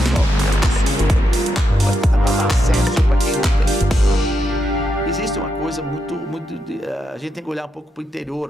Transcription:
0.00 0.14 C2 loud
0.00 0.12 G#3 medium
0.00 0.12 C4 medium
0.00 1.29 C4 medium
0.00 0.16 G#4 loud
0.00 0.12 C5 medium
0.00 0.16 D#5 medium
0.00 3.91 A#5 medium
0.06 snare medium
0.06 closed hi-hat medium
0.06 cabasa soft
0.16 0.38 G1 loud
0.16 3.87 G3 medium
0.16 3.90 D4 medium
0.16 3.87 F4 medium
0.16 3.87 A#4 medium
0.16 kick loud
0.16 closed hi-hat medium
0.16 downlifter medium
0.34 3.91 F5 medium
0.39 0.74 G1 loud
0.39 open hi-hat loud
0.52 closed hi-hat medium
0.57 3.91 G4 medium
0.63 kick loud
0.63 cross-stick medium
0.63 clap loud
0.63 closed hi-hat medium
0.76 cross-stick medium
0.86 open hi-hat loud
0.99 1.21 G1 medium
0.99 closed hi-hat medium
1.10 kick loud
1.10 closed hi-hat medium
1.33 open hi-hat loud
1.46 closed hi-hat medium
1.57 kick loud
1.57 clap loud
1.57 closed hi-hat medium
1.70 1.91 G2 medium
1.80 open hi-hat loud
1.93 closed hi-hat medium
2.03 kick loud
2.03 closed hi-hat medium
2.16 2.49 G2 loud
2.27 open hi-hat loud
2.40 closed hi-hat soft
2.50 2.85 A#1 loud
2.50 kick loud
2.50 cross-stick medium
2.50 clap loud
2.50 closed hi-hat medium
2.74 open hi-hat loud
2.87 cross-stick medium
2.87 closed hi-hat medium
2.97 kick loud
2.97 clap soft
2.97 closed hi-hat medium
3.21 open hi-hat loud
3.34 closed hi-hat medium
3.44 kick loud
3.44 clap loud
3.44 closed hi-hat medium
3.67 open hi-hat loud
3.81 3.89 G1 medium
3.81 closed hi-hat medium
3.91 4.13 G1 loud
3.91 5.75 D4 medium
3.91 kick loud
3.91 crash medium
3.91 impact medium
3.99 5.74 G4 medium
4.06 5.74 F5 medium
4.12 5.74 A#5 medium

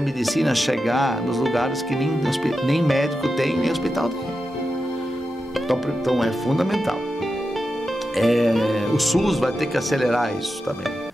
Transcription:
0.00 0.23 G3 soft
0.00 0.25 A#3 medium
0.00 0.88 A#3 medium
0.00 0.92 A#3 medium
0.00 0.26 D4 medium
0.00 0.57 D4 medium
0.00 0.88 G4 medium
0.00 0.26 A4 medium
0.00 0.27 A4 medium
0.00 0.89 A5 medium
0.00 1.49 A5 medium
0.25 0.58 G3 medium
0.25 0.59 A#3 medium
0.25 0.58 D4 medium
0.25 1.49 A4 medium
0.25 0.56 A4 medium
0.25 0.75 D5 loud
0.57 0.91 G3 soft
0.57 0.91 A#3 medium
0.57 0.99 D4 medium
0.57 0.92 D4 medium
0.57 0.91 A4 medium
0.77 0.93 C5 medium
0.91 1.25 F3 medium
0.91 1.25 C4 medium
0.91 1.23 F4 medium
0.91 6.17 A4 medium
0.91 1.44 A4 loud
0.91 1.22 A4 medium
0.91 3.54 F5 medium
0.91 6.17 C6 medium
1.23 1.57 C4 soft
1.23 1.58 F4 medium
1.23 1.57 A4 medium
1.46 1.94 A4 loud
1.57 1.91 F3 medium
1.57 1.91 C4 medium
1.57 1.91 F4 medium
1.57 1.89 A4 medium
1.90 2.88 C4 soft
1.90 2.91 F4 medium
1.90 2.23 G4 medium
1.90 2.91 A4 medium
2.25 2.50 A4 loud
2.52 2.57 D5 medium
2.58 2.88 C5 medium
2.89 3.23 F3 medium
2.89 3.23 C4 medium
2.89 3.23 F4 medium
2.89 3.20 A4 medium
2.89 3.23 D5 medium
3.21 3.55 C4 medium
3.21 3.55 F4 medium
3.21 3.56 A4 medium
3.21 4.52 C5 medium
3.55 3.89 F3 medium
3.55 3.90 C4 medium
3.55 3.89 F4 medium
3.55 3.88 A4 loud
3.55 6.19 G5 medium
3.89 4.21 C4 soft
3.89 4.22 F4 medium
3.89 4.22 A4 medium
4.22 4.55 F3 medium
4.22 4.56 C4 medium
4.22 4.55 F4 medium
4.22 4.53 A4 medium
4.55 5.53 C4 medium
4.55 5.56 F4 medium
4.55 5.57 A4 medium
5.54 5.88 F3 medium
5.54 5.88 C4 medium
5.54 5.88 F4 medium
5.54 5.86 A4 medium
5.54 6.08 D5 loud
5.87 6.21 C4 soft
5.87 6.22 F4 medium
5.87 6.21 A4 medium
6.08 6.23 C5 medium
6.20 6.54 A#2 medium
6.20 6.54 D3 medium
6.20 6.54 F3 medium
6.20 11.10 A#3 medium
6.20 6.54 A#3 medium
6.20 6.54 D4 medium
6.20 6.53 A4 loud
6.20 6.73 A4 loud
6.20 8.84 A5 medium
6.20 11.10 D6 medium
6.54 6.85 F3 soft
6.54 6.86 A#3 soft
6.54 6.87 D4 medium
6.54 6.87 A4 medium
6.74 7.23 A4 medium
6.86 7.20 F3 medium
6.86 7.21 A#3 medium
6.86 7.19 D4 medium
6.86 7.18 A4 medium
7.20 8.17 F3 soft
7.20 8.19 A#3 medium
7.20 8.20 D4 medium
7.20 7.55 G4 medium
7.20 8.19 A4 medium
7.56 7.86 A4 medium
7.88 8.21 C5 loud
8.19 8.52 F3 medium
8.19 8.53 A#3 medium
8.19 8.52 D4 medium
8.19 8.51 A4 medium
8.23 8.55 D5 medium
8.52 8.85 F3 medium
8.52 8.85 A#3 soft
8.52 8.85 D4 medium
8.52 8.86 A4 medium
8.52 9.83 C5 medium
8.84 9.18 A#2 medium
8.84 9.19 D3 medium
8.84 9.19 F3 medium
8.84 9.19 A#3 medium
8.84 9.19 D4 medium
8.84 9.17 A4 loud
8.84 11.10 G5 medium
9.18 9.51 F3 soft
9.18 9.52 A#3 medium
9.18 9.52 D4 medium
9.18 9.52 A4 medium
9.52 9.85 F3 medium
9.52 9.85 A#3 medium
9.52 9.84 D4 medium
9.52 9.83 A4 medium
9.84 10.82 F3 soft
9.84 10.83 A#3 medium
9.84 10.85 D4 medium
9.84 10.84 A4 medium
10.83 11.10 F3 medium
10.83 11.10 A#3 medium
10.83 11.10 D4 medium
10.83 11.10 A4 medium
10.83 11.10 D5 loud

